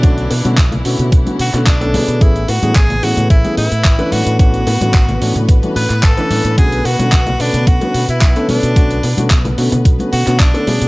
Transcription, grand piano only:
X:1
M:4/4
L:1/16
Q:1/4=110
K:Bdor
V:1 name="Grand piano"
[D,A,B,CF] z2 [D,A,B,CF] z2 [D,A,B,CF]3 [D,A,B,CF] z [D,A,B,CF] z [D,A,B,CA] [D,A,B,CG]2 | [E,A,B,CG] z2 [E,A,B,CG] z2 [E,A,B,CG]3 [E,A,B,CG] z3 [E,A,CDB]3 | [E,A,CDF] z2 [E,A,CDF] z2 [E,A,CDF]3 [E,A,CDF] z3 [E,A,CDB]3 | [D,A,B,CF] z2 [D,A,B,CF] z2 [D,A,B,CF]3 [D,A,B,CF] z3 [D,A,B,CA]3 |
[D,A,B,CF] z2 [D,A,B,CF] z2 [D,A,B,CF]3 [D,A,B,CF] z [D,A,B,CF] z [D,A,B,CA] [D,A,B,CG]2 |]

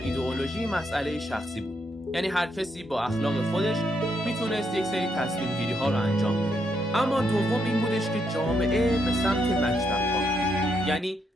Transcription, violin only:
X:1
M:6/8
L:1/16
Q:3/8=44
K:E
V:1 name="Violin"
e6 z6 | [K:A] c2 d2 e2 f4 e2 | B3 c B2 A4 c2 | d2 e2 f2 g4 f2 |]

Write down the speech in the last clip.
ایدئولوژی مسئله شخصی بود. یعنی هر کسی با اخلاق خودش می‌تونست یک سری تصمیم گیری ها رو انجام بده. اما دوم این بودش که جامعه به سمت مکتب ها رفت. یعنی